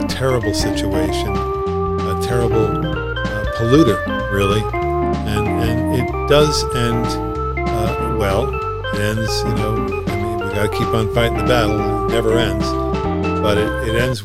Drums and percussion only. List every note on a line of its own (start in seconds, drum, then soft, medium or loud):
0.09 snare medium
0.09 hi-hat pedal medium
0.09 ride medium
0.29 ride soft
0.41 ride soft
0.60 kick medium
0.60 ride medium
0.72 hi-hat pedal medium
0.91 ride soft
1.03 ride medium
1.35 snare medium
1.35 hi-hat pedal medium
1.35 ride medium
1.54 ride soft
1.66 snare soft
1.66 ride soft
1.86 kick soft
1.98 snare medium
1.98 hi-hat pedal soft
1.98 ride medium
2.30 snare soft
2.40 snare soft
2.51 mid tom medium
2.62 hi-hat pedal soft
2.62 high tom medium
2.72 high tom medium
2.82 high tom medium
2.92 kick medium
2.92 crash medium
3.25 snare medium
3.25 hi-hat pedal medium
3.25 ride medium
3.44 kick medium
3.44 ride medium
3.75 kick soft
3.87 snare medium
3.87 hi-hat pedal medium
3.87 ride medium
4.19 ride medium
4.50 snare medium
4.50 hi-hat pedal medium
4.50 ride medium
4.69 ride soft
4.82 ride soft
5.13 snare medium
5.13 hi-hat pedal medium
5.13 ride medium
5.45 ride soft
5.64 kick medium
5.64 ride medium
5.76 hi-hat pedal medium
5.96 ride soft
6.08 ride soft
6.40 snare medium
6.40 hi-hat pedal medium
6.40 ride medium
6.60 ride soft
6.72 ride soft
7.04 snare medium
7.04 hi-hat pedal medium
7.04 ride medium
7.35 ride medium
7.66 snare medium
7.66 hi-hat pedal medium
7.66 ride medium
7.86 snare medium
7.86 ride medium
8.30 snare medium
8.30 hi-hat pedal medium
8.30 ride medium
8.62 ride medium
8.93 snare medium
8.93 hi-hat pedal soft
8.93 ride medium
9.13 ride soft
9.25 ride soft
9.56 snare medium
9.56 hi-hat pedal medium
9.56 ride medium
9.76 ride soft
9.88 ride medium
10.07 snare medium
10.07 ride medium
10.19 hi-hat pedal soft
10.38 ride soft
10.50 ride medium
10.82 snare medium
10.82 hi-hat pedal medium
10.82 ride medium
11.02 ride soft
11.15 ride medium
11.46 snare medium
11.46 hi-hat pedal medium
11.46 ride medium
11.65 ride soft
11.78 ride medium
12.08 snare medium
12.08 hi-hat pedal medium
12.08 ride medium
12.28 ride soft
12.41 high tom soft
12.60 snare medium
12.60 ride medium
12.73 hi-hat pedal medium
12.93 snare medium
13.03 kick medium
13.03 crash medium
13.23 snare medium
13.23 ride medium
13.35 hi-hat pedal medium
13.46 snare soft
13.55 snare soft
13.55 ride soft
13.67 ride medium
13.99 snare medium
13.99 hi-hat pedal medium
13.99 ride medium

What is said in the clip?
terrible situation, a terrible uh, polluter, really, and and it does end uh, well. It ends, you know. I mean, we got to keep on fighting the battle, it never ends. But it, it ends